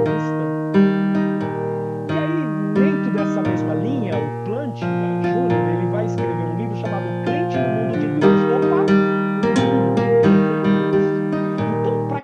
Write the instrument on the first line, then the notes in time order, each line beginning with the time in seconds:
nylon-string guitar
Already playing: A#3
0.06 D#3
0.74 G3
1.15 D#4
1.41 A#2
2.09 D#3
2.76 G3
3.18 D#4
3.45 A#2
4.12 A#2
4.81 F3
5.24 F4
5.50 A#2
6.18 A#2
6.85 F3
7.26 F4
7.54 C3
7.93 D3
8.21 D#3 G3 A#3 D#4 G4
8.62 D#4
8.88 G3
9.43 A#3
9.56 A#2 C4
9.97 A#3
10.23 D#3 G3
10.64 G3
10.93 G3
11.32 D#4
11.58 A#2